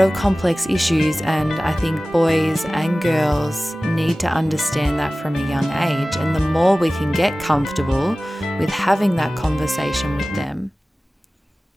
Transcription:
Already playing: picked electric bass F#2, clean electric guitar A2 D3 A3 C4 B4, trumpet F#4
0.00 clean electric guitar E4
0.22 picked electric bass E2, clean electric guitar E3 E4 G4, trumpet G4, kick, closed hi-hat
0.49 clean electric guitar E4, closed hi-hat
0.75 picked electric bass E2, clean electric guitar G3 C4 D5, closed hi-hat
0.91 clean electric guitar D4
1.00 clean electric guitar E4 C5, trumpet C5, snare, closed hi-hat
1.14 picked electric bass G2
1.26 clean electric guitar E3 A4, trumpet D5, closed hi-hat
1.39 picked electric bass A1
1.51 clean electric guitar E4 B4, closed hi-hat
1.64 picked electric bass E2
1.76 picked electric bass G2, clean electric guitar G3 G4 A4, trumpet B4, kick, closed hi-hat
2.04 clean electric guitar E4, trumpet G4, closed hi-hat
2.28 picked electric bass G2, clean electric guitar D4 E4 E5, closed hi-hat
2.54 clean electric guitar E3 D5, trumpet A4, snare, closed hi-hat
2.67 picked electric bass G3
2.81 clean electric guitar F#3, trumpet B4, closed hi-hat
3.05 picked electric bass B2, clean electric guitar G3 B4, closed hi-hat
3.31 picked electric bass A2, clean electric guitar A2 E4 G4, trumpet B4, kick, closed hi-hat
3.44 clean electric guitar G4
3.57 clean electric guitar G4, closed hi-hat
3.82 picked electric bass A2, clean electric guitar A3 C4 D5, closed hi-hat
4.09 clean electric guitar G4, snare, closed hi-hat
4.20 picked electric bass E2
4.34 clean electric guitar E3 B4, closed hi-hat
4.45 picked electric bass G2
4.59 clean electric guitar E4 B4, trumpet D5, closed hi-hat
4.72 picked electric bass C3, clean electric guitar G4
4.84 picked electric bass D2, clean electric guitar D3 F#4 C5, trumpet E5, kick, closed hi-hat
5.11 clean electric guitar E4, closed hi-hat
5.35 picked electric bass D2, clean electric guitar A3 C4 D5, closed hi-hat
5.60 clean electric guitar B2 C5, trumpet E5, snare, closed hi-hat
5.74 picked electric bass D3
5.86 clean electric guitar C3, closed hi-hat
6.11 picked electric bass F#2, clean electric guitar D3 B4, closed hi-hat
6.37 picked electric bass E2, clean electric guitar E3 G4 A4, trumpet D5, kick, closed hi-hat
6.63 clean electric guitar E4, closed hi-hat
6.88 picked electric bass E2, clean electric guitar G3 D4 D5, trumpet A4, closed hi-hat
7.13 clean electric guitar D3 C5, trumpet A4, snare, closed hi-hat
7.27 picked electric bass G2
7.38 clean electric guitar E3, closed hi-hat
7.52 picked electric bass A1
7.64 clean electric guitar F#3 B4, trumpet C5, closed hi-hat
7.78 picked electric bass E2
7.89 picked electric bass G2, clean electric guitar G3 G4 A4, trumpet D5, kick, closed hi-hat
8.16 clean electric guitar A4, trumpet B4, closed hi-hat
8.41 picked electric bass G2, clean electric guitar D4 E4 E5, trumpet A4, closed hi-hat
8.67 clean electric guitar A4 D5, trumpet B4, snare, closed hi-hat
8.79 picked electric bass G3
8.92 clean electric guitar D3 A4, closed hi-hat
9.17 picked electric bass B2, clean electric guitar A4 B4, closed hi-hat
9.43 picked electric bass C2, clean electric guitar C3 G4 A4, trumpet C5, kick, closed hi-hat
9.70 clean electric guitar G4, closed hi-hat
9.93 picked electric bass C2, clean electric guitar G3 E4 D5, closed hi-hat
10.19 clean electric guitar A2 C5, snare
10.31 picked electric bass G2, snare

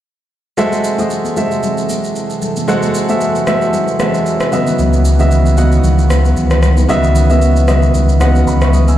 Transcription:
0.57 analog synth pad C3 E3 F#3 A4, grand piano G#3 F#4 A4 C5 E5, low conga, shaker
0.72 high conga, shaker
0.84 shaker
0.98 grand piano G#3 F#4 A4 C5 D#5, high conga, shaker
1.10 shaker
1.24 high conga, shaker
1.36 grand piano G#3 F#4 A4 C5 E5, high conga, low conga, shaker
1.51 shaker
1.63 low conga, shaker
1.78 shaker
1.89 high conga, shaker
2.04 shaker
2.16 shaker
2.30 shaker
2.42 low conga, shaker
2.56 high conga, shaker
2.68 grand piano G#3 F#4 A4 C5 F#5, low conga, shaker
2.82 high conga, shaker
2.95 shaker
3.08 grand piano G#3 F#4 A4 C5 E5, high conga, shaker
3.21 shaker
3.35 high conga, shaker
3.46 grand piano G#3 F#4 A4 C5 E5, cross-stick, high conga, low conga, shaker
3.62 shaker
3.73 low conga, shaker
3.88 shaker
3.99 grand piano G#3 F#4 A4 C5 E5, cross-stick, high conga, shaker
4.14 shaker
4.26 shaker
4.40 cross-stick, shaker
4.52 grand piano C#3 B3 F#4 D#5 E5, analog synth pad D#3 B3, low conga, shaker
4.67 high conga, shaker
4.79 sub bass C#2, low conga, shaker
4.93 high conga, shaker
5.05 shaker
5.19 grand piano C#3 B3 F#4 D#5 E5, high conga, shaker
5.31 shaker
5.45 high conga, shaker
5.57 grand piano C#3 B3 F#4 D#5 F#5, high conga, low conga, shaker
5.72 shaker
5.83 sub bass C#2, low conga, shaker
5.98 shaker
6.10 cross-stick, high conga, shaker
6.25 shaker
6.36 sub bass C#2, shaker
6.51 cross-stick, shaker
6.63 cross-stick, low conga, shaker
6.77 high conga, shaker
6.88 sub bass C#2, grand piano C#3 B3 F#4 D#5 E5, low conga, shaker
7.04 high conga, shaker
7.15 shaker
7.29 grand piano C#3 B3 F#4 D#5 E5, high conga, shaker
7.42 shaker
7.55 high conga, shaker
7.67 grand piano C#3 B3 F#4 D#5 E5, cross-stick, high conga, low conga, shaker
7.82 shaker
7.94 sub bass C#2, low conga, shaker
8.08 high conga, shaker
8.20 grand piano C#3 B3 F#4 D#5 F#5, cross-stick, high conga, shaker
8.35 shaker
8.47 sub bass C#2, grand piano D#5 B5, shaker
8.61 grand piano E5 C#6, cross-stick, shaker
8.73 grand piano F#5 D#6, low conga, shaker
8.88 grand piano G#5 E6, high conga, shaker

